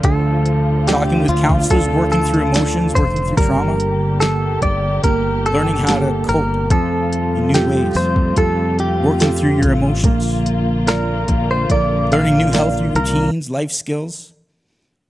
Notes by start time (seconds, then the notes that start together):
Already playing: D3 F3
0.03 D2 D3 F4 A4, kick, closed hi-hat
0.46 closed hi-hat
0.87 D4 F4 G4 A4, snare, closed hi-hat
1.28 D2 F4, closed hi-hat
1.50 kick
1.70 D2 D4 F4 A4, kick, closed hi-hat
2.12 A4, closed hi-hat
2.34 closed hi-hat
2.54 D4 F4 A4, snare, closed hi-hat
2.95 F1 C5, kick, closed hi-hat
3.16 closed hi-hat
3.37 G1 G3 A#3 G4 A#4, kick, closed hi-hat
3.80 closed hi-hat
4.20 A#3 G4 A4, snare, closed hi-hat
4.62 G1 D5, kick, closed hi-hat
5.04 G1 A#3 G4 A#4, kick, closed hi-hat
5.46 A4, closed hi-hat
5.87 A#3 G4, snare, closed hi-hat
6.29 G1 A#4, closed hi-hat
6.70 F2 C3 F3 G3 A3 F4 A4, kick, closed hi-hat
7.13 closed hi-hat
7.54 F4 G4 A4, snare, closed hi-hat
7.95 F2 C5, closed hi-hat
8.16 kick
8.36 F2 F4 G4 A4, kick, closed hi-hat
8.79 G4, closed hi-hat
9.20 F4 G4 A4, snare, closed hi-hat
9.62 A1, kick, closed hi-hat
10.03 A#1 D3 F3 A#3, kick, closed hi-hat
10.46 closed hi-hat
10.87 F4 A#4 D5, snare, closed hi-hat
11.28 A#1, kick, closed hi-hat
11.51 C5
11.70 A#1 F4 A#4 D5, kick, closed hi-hat
12.12 F5, closed hi-hat
12.53 F4 A#4 D5, snare, closed hi-hat
12.95 C2 A#4, closed hi-hat